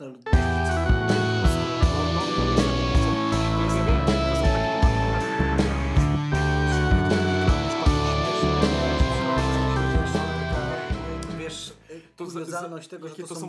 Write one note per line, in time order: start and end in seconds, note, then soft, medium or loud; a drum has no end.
0.26 0.33 A4 medium
0.33 2.20 E2 medium
0.33 0.85 E2 medium
0.33 0.72 G4 medium
0.33 kick loud
0.33 open hi-hat medium
0.69 0.77 F#4 medium
0.69 open hi-hat soft
0.77 0.84 E4 medium
0.86 1.45 A2 medium
0.86 1.47 F#4 medium
0.86 kick medium
0.86 high conga medium
1.08 2.95 F#4 medium
1.08 snare medium
1.08 open hi-hat medium
1.44 1.62 E2 medium
1.44 2.57 B3 medium
1.44 1.83 E4 medium
1.44 kick medium
1.44 open hi-hat soft
1.44 low conga medium
1.81 2.17 E2 medium
1.81 2.95 G3 medium
1.81 2.59 D4 medium
1.81 kick loud
1.81 open hi-hat medium
2.20 5.21 E3 medium
2.20 open hi-hat medium
2.38 2.90 B1 medium
2.38 high conga medium
2.57 2.95 B3 medium
2.57 3.35 C#4 medium
2.57 snare loud
2.57 open hi-hat medium
2.94 3.12 A1 medium
2.94 3.31 A2 medium
2.94 kick loud
2.94 open hi-hat soft
2.94 low conga medium
3.12 high conga medium
3.32 3.85 A1 medium
3.32 5.21 A2 medium
3.32 3.68 E4 medium
3.32 open hi-hat medium
3.69 4.40 E4 medium
3.69 open hi-hat soft
3.89 4.45 C#2 medium
3.89 kick medium
3.89 high conga medium
4.07 5.99 E4 medium
4.07 snare loud
4.07 open hi-hat medium
4.44 4.62 A1 medium
4.44 5.58 C#4 medium
4.44 4.81 A4 medium
4.44 kick medium
4.44 open hi-hat soft
4.44 low conga medium
4.82 5.17 A1 medium
4.82 5.97 G3 medium
4.82 5.54 A4 medium
4.82 kick loud
4.82 open hi-hat medium
5.20 5.99 E3 medium
5.20 open hi-hat soft
5.39 5.92 C#2 medium
5.39 high conga medium
5.58 5.96 C#4 medium
5.58 snare loud
5.58 open hi-hat medium
5.96 6.14 D2 medium
5.96 6.33 D3 medium
5.96 kick medium
5.96 open hi-hat soft
5.96 low conga medium
6.14 high conga medium
6.32 6.86 D2 medium
6.32 8.23 D3 medium
6.32 12.36 E4 medium
6.32 6.72 G4 medium
6.32 8.96 A4 medium
6.32 8.96 F#5 medium
6.32 8.96 D6 medium
6.32 open hi-hat medium
6.72 7.50 F#4 medium
6.72 open hi-hat soft
6.90 7.49 F#2 medium
6.90 kick medium
6.90 high conga medium
7.09 10.13 E4 medium
7.09 snare loud
7.09 open hi-hat medium
7.47 7.65 D2 medium
7.47 8.61 D4 medium
7.47 7.83 E4 medium
7.47 kick medium
7.47 open hi-hat soft
7.47 low conga medium
7.86 8.21 D2 loud
7.86 9.00 A3 medium
7.86 8.64 D4 medium
7.86 kick loud
7.86 open hi-hat medium
8.25 9.00 F#3 medium
8.25 open hi-hat soft
8.43 8.96 D2 medium
8.43 high conga medium
8.61 9.39 C4 medium
8.61 9.00 D4 medium
8.61 snare loud
8.61 open hi-hat medium
8.99 9.17 C2 medium
8.99 9.36 C3 medium
8.99 12.39 E5 medium
8.99 12.40 B5 medium
8.99 12.39 C6 medium
8.99 kick loud
8.99 open hi-hat soft
8.99 low conga medium
9.18 high conga medium
9.36 9.90 C2 medium
9.36 11.28 C3 medium
9.36 9.76 A4 medium
9.36 open hi-hat medium
9.76 10.54 G4 loud
9.76 open hi-hat soft
9.76 low conga medium
9.94 10.54 E2 medium
9.94 kick medium
9.94 high conga medium
10.13 12.03 E4 medium
10.13 snare loud
10.13 open hi-hat medium
10.51 10.69 C2 medium
10.51 11.64 B3 medium
10.51 kick medium
10.51 open hi-hat soft
10.51 low conga medium
10.55 10.92 F#4 medium
10.90 11.25 C2 medium
10.90 12.42 G3 medium
10.90 kick loud
10.90 snare medium
10.95 11.64 E4 medium
11.27 12.41 E3 medium
11.27 snare medium
11.46 snare medium
11.46 high conga medium
11.66 12.01 A1 medium
11.66 12.42 B3 medium
11.66 snare medium
11.66 low conga medium
12.04 12.39 B1 medium
12.04 12.42 E4 medium
12.04 snare medium
12.04 low conga medium
12.22 floor tom medium
12.22 high conga medium